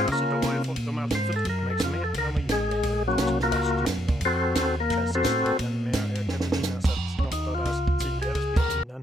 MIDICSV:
0, 0, Header, 1, 4, 480
1, 0, Start_track
1, 0, Tempo, 344234
1, 117, Time_signature, 4, 2, 24, 8
1, 12318, End_track
2, 0, Start_track
2, 0, Title_t, "Tonewheel organ"
2, 0, Program_c, 0, 16
2, 165, Note_on_c, 0, 70, 73
2, 170, Note_on_c, 0, 65, 62
2, 172, Note_on_c, 0, 58, 65
2, 172, Note_on_c, 0, 61, 60
2, 871, Note_off_c, 0, 70, 0
2, 873, Note_off_c, 0, 65, 0
2, 875, Note_off_c, 0, 58, 0
2, 875, Note_off_c, 0, 61, 0
2, 1603, Note_on_c, 0, 72, 72
2, 1874, Note_off_c, 0, 72, 0
2, 1896, Note_on_c, 0, 69, 80
2, 2050, Note_off_c, 0, 69, 0
2, 2083, Note_on_c, 0, 70, 80
2, 2354, Note_off_c, 0, 70, 0
2, 2374, Note_on_c, 0, 69, 96
2, 2529, Note_off_c, 0, 69, 0
2, 2565, Note_on_c, 0, 65, 64
2, 2835, Note_off_c, 0, 65, 0
2, 2843, Note_on_c, 0, 69, 91
2, 3004, Note_off_c, 0, 69, 0
2, 3040, Note_on_c, 0, 70, 92
2, 3209, Note_off_c, 0, 70, 0
2, 3508, Note_on_c, 0, 68, 78
2, 3519, Note_on_c, 0, 56, 69
2, 4221, Note_off_c, 0, 68, 0
2, 4227, Note_off_c, 0, 56, 0
2, 4288, Note_on_c, 0, 54, 73
2, 4289, Note_on_c, 0, 66, 88
2, 4291, Note_on_c, 0, 61, 74
2, 4297, Note_on_c, 0, 58, 73
2, 4721, Note_off_c, 0, 54, 0
2, 4721, Note_off_c, 0, 66, 0
2, 4722, Note_off_c, 0, 61, 0
2, 4726, Note_off_c, 0, 58, 0
2, 4781, Note_on_c, 0, 70, 86
2, 4786, Note_on_c, 0, 65, 70
2, 4786, Note_on_c, 0, 66, 69
2, 4788, Note_on_c, 0, 58, 74
2, 5372, Note_off_c, 0, 70, 0
2, 5375, Note_off_c, 0, 65, 0
2, 5375, Note_off_c, 0, 66, 0
2, 5376, Note_off_c, 0, 58, 0
2, 5929, Note_on_c, 0, 72, 92
2, 5932, Note_on_c, 0, 66, 68
2, 5932, Note_on_c, 0, 69, 72
2, 5934, Note_on_c, 0, 60, 70
2, 6632, Note_off_c, 0, 72, 0
2, 6633, Note_off_c, 0, 66, 0
2, 6633, Note_off_c, 0, 69, 0
2, 6635, Note_off_c, 0, 60, 0
2, 6694, Note_on_c, 0, 70, 93
2, 6697, Note_on_c, 0, 58, 74
2, 7124, Note_off_c, 0, 70, 0
2, 7125, Note_off_c, 0, 58, 0
2, 7178, Note_on_c, 0, 72, 98
2, 7180, Note_on_c, 0, 66, 76
2, 7182, Note_on_c, 0, 69, 76
2, 7185, Note_on_c, 0, 60, 72
2, 7770, Note_off_c, 0, 72, 0
2, 7771, Note_off_c, 0, 66, 0
2, 7772, Note_off_c, 0, 69, 0
2, 7774, Note_off_c, 0, 60, 0
2, 10036, Note_on_c, 0, 61, 74
2, 10112, Note_off_c, 0, 61, 0
2, 10214, Note_on_c, 0, 63, 77
2, 10517, Note_off_c, 0, 63, 0
2, 10521, Note_on_c, 0, 65, 88
2, 11415, Note_off_c, 0, 65, 0
2, 11458, Note_on_c, 0, 68, 90
2, 11948, Note_on_c, 0, 70, 111
2, 11954, Note_off_c, 0, 68, 0
2, 12318, Note_off_c, 0, 70, 0
2, 12318, End_track
3, 0, Start_track
3, 0, Title_t, "Tonewheel organ"
3, 0, Program_c, 1, 16
3, 107, Note_on_c, 1, 49, 81
3, 578, Note_off_c, 1, 49, 0
3, 586, Note_on_c, 1, 48, 78
3, 1057, Note_off_c, 1, 48, 0
3, 1067, Note_on_c, 1, 46, 75
3, 1538, Note_off_c, 1, 46, 0
3, 1545, Note_on_c, 1, 44, 80
3, 2016, Note_off_c, 1, 44, 0
3, 2022, Note_on_c, 1, 42, 84
3, 2495, Note_off_c, 1, 42, 0
3, 2507, Note_on_c, 1, 41, 78
3, 2977, Note_off_c, 1, 41, 0
3, 2990, Note_on_c, 1, 37, 75
3, 3459, Note_off_c, 1, 37, 0
3, 3471, Note_on_c, 1, 33, 82
3, 3939, Note_off_c, 1, 33, 0
3, 3949, Note_on_c, 1, 34, 82
3, 4418, Note_off_c, 1, 34, 0
3, 4431, Note_on_c, 1, 36, 78
3, 4899, Note_off_c, 1, 36, 0
3, 4906, Note_on_c, 1, 37, 79
3, 5377, Note_off_c, 1, 37, 0
3, 5384, Note_on_c, 1, 42, 87
3, 5539, Note_on_c, 1, 41, 55
3, 5545, Note_off_c, 1, 42, 0
3, 5699, Note_on_c, 1, 37, 66
3, 5708, Note_off_c, 1, 41, 0
3, 5856, Note_off_c, 1, 37, 0
3, 5870, Note_on_c, 1, 41, 85
3, 6338, Note_off_c, 1, 41, 0
3, 6351, Note_on_c, 1, 39, 84
3, 6818, Note_off_c, 1, 39, 0
3, 6833, Note_on_c, 1, 41, 78
3, 7300, Note_off_c, 1, 41, 0
3, 7313, Note_on_c, 1, 45, 87
3, 7591, Note_off_c, 1, 45, 0
3, 7608, Note_on_c, 1, 45, 42
3, 7699, Note_off_c, 1, 45, 0
3, 7797, Note_on_c, 1, 46, 84
3, 8261, Note_off_c, 1, 46, 0
3, 8269, Note_on_c, 1, 44, 84
3, 8737, Note_off_c, 1, 44, 0
3, 8741, Note_on_c, 1, 41, 82
3, 9213, Note_off_c, 1, 41, 0
3, 9234, Note_on_c, 1, 42, 85
3, 9516, Note_off_c, 1, 42, 0
3, 9538, Note_on_c, 1, 42, 38
3, 9627, Note_off_c, 1, 42, 0
3, 9714, Note_on_c, 1, 41, 78
3, 9996, Note_off_c, 1, 41, 0
3, 10015, Note_on_c, 1, 41, 36
3, 10105, Note_off_c, 1, 41, 0
3, 10198, Note_on_c, 1, 39, 78
3, 10663, Note_off_c, 1, 39, 0
3, 10671, Note_on_c, 1, 37, 75
3, 11139, Note_off_c, 1, 37, 0
3, 11157, Note_on_c, 1, 36, 72
3, 11623, Note_off_c, 1, 36, 0
3, 11633, Note_on_c, 1, 37, 80
3, 11917, Note_off_c, 1, 37, 0
3, 11935, Note_on_c, 1, 37, 35
3, 12025, Note_off_c, 1, 37, 0
3, 12107, Note_on_c, 1, 39, 77
3, 12318, Note_off_c, 1, 39, 0
3, 12318, End_track
4, 0, Start_track
4, 0, Title_t, "Drums"
4, 104, Note_on_c, 9, 51, 60
4, 111, Note_on_c, 9, 36, 23
4, 244, Note_off_c, 9, 51, 0
4, 250, Note_off_c, 9, 36, 0
4, 587, Note_on_c, 9, 44, 50
4, 587, Note_on_c, 9, 51, 64
4, 593, Note_on_c, 9, 36, 19
4, 593, Note_on_c, 9, 38, 63
4, 727, Note_off_c, 9, 44, 0
4, 727, Note_off_c, 9, 51, 0
4, 732, Note_off_c, 9, 36, 0
4, 732, Note_off_c, 9, 38, 0
4, 891, Note_on_c, 9, 51, 46
4, 1031, Note_off_c, 9, 51, 0
4, 1059, Note_on_c, 9, 51, 56
4, 1069, Note_on_c, 9, 36, 18
4, 1199, Note_off_c, 9, 51, 0
4, 1208, Note_off_c, 9, 36, 0
4, 1541, Note_on_c, 9, 44, 58
4, 1541, Note_on_c, 9, 51, 70
4, 1546, Note_on_c, 9, 38, 68
4, 1549, Note_on_c, 9, 36, 24
4, 1680, Note_off_c, 9, 44, 0
4, 1680, Note_off_c, 9, 51, 0
4, 1686, Note_off_c, 9, 38, 0
4, 1688, Note_off_c, 9, 36, 0
4, 1844, Note_on_c, 9, 51, 46
4, 1983, Note_off_c, 9, 51, 0
4, 2022, Note_on_c, 9, 51, 61
4, 2030, Note_on_c, 9, 36, 19
4, 2161, Note_off_c, 9, 51, 0
4, 2169, Note_off_c, 9, 36, 0
4, 2504, Note_on_c, 9, 44, 57
4, 2504, Note_on_c, 9, 51, 62
4, 2510, Note_on_c, 9, 38, 68
4, 2512, Note_on_c, 9, 36, 22
4, 2644, Note_off_c, 9, 44, 0
4, 2644, Note_off_c, 9, 51, 0
4, 2649, Note_off_c, 9, 38, 0
4, 2651, Note_off_c, 9, 36, 0
4, 2988, Note_on_c, 9, 51, 63
4, 2995, Note_on_c, 9, 36, 20
4, 3127, Note_off_c, 9, 51, 0
4, 3134, Note_off_c, 9, 36, 0
4, 3299, Note_on_c, 9, 36, 53
4, 3438, Note_off_c, 9, 36, 0
4, 3470, Note_on_c, 9, 44, 53
4, 3470, Note_on_c, 9, 51, 68
4, 3476, Note_on_c, 9, 36, 17
4, 3476, Note_on_c, 9, 38, 69
4, 3610, Note_off_c, 9, 44, 0
4, 3610, Note_off_c, 9, 51, 0
4, 3615, Note_off_c, 9, 38, 0
4, 3616, Note_off_c, 9, 36, 0
4, 3780, Note_on_c, 9, 51, 46
4, 3920, Note_off_c, 9, 51, 0
4, 3949, Note_on_c, 9, 51, 65
4, 3955, Note_on_c, 9, 36, 26
4, 4089, Note_off_c, 9, 51, 0
4, 4094, Note_off_c, 9, 36, 0
4, 4433, Note_on_c, 9, 44, 57
4, 4433, Note_on_c, 9, 51, 67
4, 4435, Note_on_c, 9, 36, 24
4, 4439, Note_on_c, 9, 38, 69
4, 4573, Note_off_c, 9, 44, 0
4, 4573, Note_off_c, 9, 51, 0
4, 4575, Note_off_c, 9, 36, 0
4, 4578, Note_off_c, 9, 38, 0
4, 4738, Note_on_c, 9, 38, 40
4, 4878, Note_off_c, 9, 38, 0
4, 4906, Note_on_c, 9, 51, 64
4, 4914, Note_on_c, 9, 36, 18
4, 5046, Note_off_c, 9, 51, 0
4, 5053, Note_off_c, 9, 36, 0
4, 5384, Note_on_c, 9, 44, 55
4, 5384, Note_on_c, 9, 51, 68
4, 5390, Note_on_c, 9, 38, 68
4, 5393, Note_on_c, 9, 36, 22
4, 5524, Note_off_c, 9, 44, 0
4, 5524, Note_off_c, 9, 51, 0
4, 5529, Note_off_c, 9, 38, 0
4, 5532, Note_off_c, 9, 36, 0
4, 5692, Note_on_c, 9, 51, 46
4, 5698, Note_on_c, 9, 36, 59
4, 5832, Note_off_c, 9, 51, 0
4, 5838, Note_off_c, 9, 36, 0
4, 5867, Note_on_c, 9, 51, 65
4, 5876, Note_on_c, 9, 36, 21
4, 6006, Note_off_c, 9, 51, 0
4, 6015, Note_off_c, 9, 36, 0
4, 6350, Note_on_c, 9, 44, 56
4, 6350, Note_on_c, 9, 51, 69
4, 6355, Note_on_c, 9, 36, 22
4, 6355, Note_on_c, 9, 38, 69
4, 6489, Note_off_c, 9, 44, 0
4, 6489, Note_off_c, 9, 51, 0
4, 6494, Note_off_c, 9, 36, 0
4, 6495, Note_off_c, 9, 38, 0
4, 6832, Note_on_c, 9, 51, 56
4, 6837, Note_on_c, 9, 36, 25
4, 6972, Note_off_c, 9, 51, 0
4, 6976, Note_off_c, 9, 36, 0
4, 7313, Note_on_c, 9, 44, 68
4, 7313, Note_on_c, 9, 51, 68
4, 7317, Note_on_c, 9, 36, 24
4, 7319, Note_on_c, 9, 38, 72
4, 7453, Note_off_c, 9, 44, 0
4, 7453, Note_off_c, 9, 51, 0
4, 7457, Note_off_c, 9, 36, 0
4, 7458, Note_off_c, 9, 38, 0
4, 7611, Note_on_c, 9, 51, 48
4, 7750, Note_off_c, 9, 51, 0
4, 7794, Note_on_c, 9, 51, 66
4, 7798, Note_on_c, 9, 36, 20
4, 7934, Note_off_c, 9, 51, 0
4, 7937, Note_off_c, 9, 36, 0
4, 8272, Note_on_c, 9, 44, 55
4, 8272, Note_on_c, 9, 51, 72
4, 8277, Note_on_c, 9, 36, 26
4, 8278, Note_on_c, 9, 38, 69
4, 8412, Note_off_c, 9, 44, 0
4, 8412, Note_off_c, 9, 51, 0
4, 8417, Note_off_c, 9, 36, 0
4, 8417, Note_off_c, 9, 38, 0
4, 8580, Note_on_c, 9, 51, 49
4, 8720, Note_off_c, 9, 51, 0
4, 8767, Note_on_c, 9, 38, 47
4, 8906, Note_off_c, 9, 38, 0
4, 8930, Note_on_c, 9, 38, 57
4, 9069, Note_off_c, 9, 38, 0
4, 9093, Note_on_c, 9, 38, 90
4, 9233, Note_off_c, 9, 38, 0
4, 9244, Note_on_c, 9, 44, 61
4, 9249, Note_on_c, 9, 38, 58
4, 9383, Note_off_c, 9, 44, 0
4, 9389, Note_off_c, 9, 38, 0
4, 9543, Note_on_c, 9, 36, 72
4, 9553, Note_on_c, 9, 49, 78
4, 9683, Note_off_c, 9, 36, 0
4, 9693, Note_off_c, 9, 49, 0
4, 9720, Note_on_c, 9, 36, 21
4, 9859, Note_off_c, 9, 36, 0
4, 10022, Note_on_c, 9, 36, 50
4, 10161, Note_off_c, 9, 36, 0
4, 10199, Note_on_c, 9, 36, 18
4, 10199, Note_on_c, 9, 44, 50
4, 10199, Note_on_c, 9, 51, 68
4, 10338, Note_off_c, 9, 44, 0
4, 10338, Note_off_c, 9, 51, 0
4, 10339, Note_off_c, 9, 36, 0
4, 10672, Note_on_c, 9, 51, 49
4, 10677, Note_on_c, 9, 36, 22
4, 10678, Note_on_c, 9, 38, 32
4, 10812, Note_off_c, 9, 51, 0
4, 10817, Note_off_c, 9, 36, 0
4, 10817, Note_off_c, 9, 38, 0
4, 10980, Note_on_c, 9, 36, 51
4, 11120, Note_off_c, 9, 36, 0
4, 11159, Note_on_c, 9, 36, 18
4, 11159, Note_on_c, 9, 44, 44
4, 11159, Note_on_c, 9, 51, 66
4, 11298, Note_off_c, 9, 36, 0
4, 11299, Note_off_c, 9, 44, 0
4, 11299, Note_off_c, 9, 51, 0
4, 11466, Note_on_c, 9, 51, 43
4, 11605, Note_off_c, 9, 51, 0
4, 11640, Note_on_c, 9, 36, 23
4, 11642, Note_on_c, 9, 51, 56
4, 11779, Note_off_c, 9, 36, 0
4, 11781, Note_off_c, 9, 51, 0
4, 11942, Note_on_c, 9, 36, 84
4, 11945, Note_on_c, 9, 49, 80
4, 12082, Note_off_c, 9, 36, 0
4, 12085, Note_off_c, 9, 49, 0
4, 12123, Note_on_c, 9, 44, 50
4, 12263, Note_off_c, 9, 44, 0
4, 12318, End_track
0, 0, End_of_file